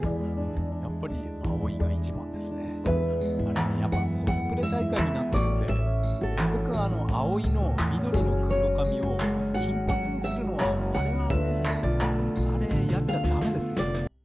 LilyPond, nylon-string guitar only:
\new Staff \with { instrumentName = "Nylon-string guitar" } { \time 4/4 \key e \mixolydian \tempo 4 = 85 gis'2.~ gis'8 r8 | b'4. fis''8 fis''8 e''8 e''8 d''8 | e''8. a'2 r4 r16 | cis''4. fis''8 fis''8 e''8 cis''8 fis''8 |
e''8. d''4.~ d''16 f''4 d''8 | }